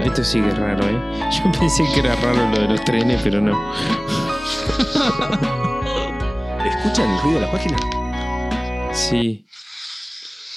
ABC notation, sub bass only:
X:1
M:4/4
L:1/16
Q:1/4=78
K:Bmix
V:1 name="Sub bass" clef=bass
A,,,3 A,,,3 A,,,8 D,,,2 | E,,,3 E,,,3 E,,,8 A,,,2 | B,,,3 B,,,3 B,,,8 A,,,2 |]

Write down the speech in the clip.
Esto sí que es raro, ¿eh? Yo pensé que era raro lo de los trenes, pero no. ¿Escuchan el ruido de las páginas? Sí.